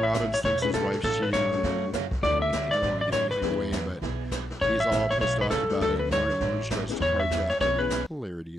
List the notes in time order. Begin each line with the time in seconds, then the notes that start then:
Already playing: A1
0.03 E5
0.14 C#3 E3 A3 C#4 G#4, kick, snare, hi-hat pedal
0.32 C#5, snare
0.44 E1 C#3 E3 A3 C#4 G#4 C#5, brush sweep, kick, snare
0.62 A3 C#4 E4 G#4 B4
0.74 C#3 E3 A3 C#4 G#4 A4, kick, snare, hi-hat pedal
0.92 snare
1.03 A1 C#3 F#3 A3 C#4 F#4 A4, brush sweep, kick, snare
1.22 B4
1.33 C#3 F#3 A3 C#4 F#4 C#5, kick, snare, hi-hat pedal
1.51 A3 C#4 F#4 A4, snare
1.63 F#2 C#3 F#3 A3 C#4 F#4, brush sweep, kick, snare
1.93 C#3 F#3 A3 C#4 F#4, kick, snare, hi-hat pedal
2.11 kick, snare
2.22 D2 D3 F#3 A3 D4 F#4 A4 D5, brush sweep, kick, snare
2.42 E5
2.52 D3 F#3 A3 D4 F#4, kick, snare, hi-hat pedal
2.71 D5, snare
2.82 A1 D3 F#3 A3 D4 F#4, brush sweep, kick, snare
3.01 D5
3.12 D3 F#3 A3 D4 F#4 C#5, kick, snare, hi-hat pedal
3.30 B4, snare
3.42 E2 E3 B3 D4 E4 G#4, brush sweep, kick, snare
3.72 E3 B3 D4 G#4, kick, snare, hi-hat pedal
4.02 B1 E3 B3 D4 G#4, brush sweep, kick, snare
4.31 E3 B3 D4 G#4, kick, snare, hi-hat pedal
4.50 snare
4.61 A1 C#3 E3 A3 C#4 G#4 C#5, brush sweep, kick, snare
4.80 E5
4.91 A1 C#3 E3 A3 C#4 G#4, kick, snare, hi-hat pedal
5.10 C#5, snare
5.21 B1 C#3 E3 A3 C#4 G#4 C#5, brush sweep, kick, snare
5.41 B4
5.50 C#2 C#3 E3 A3 C#4 G#4 A4, kick, snare, hi-hat pedal
5.69 A3 D4 F#4 A4, snare
5.81 D2 D3 F#3 A3 D4 F#4 A4, brush sweep, kick, snare
5.99 B4
6.11 D3 F#3 A3 D4 F#4 C#5, kick, snare, hi-hat pedal
6.29 snare
6.40 A1 D3 F#3 A3 D4 F#4, brush sweep, kick, snare
6.71 D3 F#3 A3 D4 F#4, kick, snare, hi-hat pedal
6.88 B3 C#4 E4 G#4, snare
7.00 E2 E3 B3 C#4 G#4 C#5, brush sweep, kick, snare
7.20 E5
7.30 E3 B3 C#4 G#4, kick, snare, hi-hat pedal
7.50 C#5, snare
7.60 B1 E3 B3 C#4 G#4 C#5, brush sweep, kick, snare
7.79 B3 C#4 E4 G#4 B4
7.90 E3 B3 C#4 G#4, kick, snare, hi-hat pedal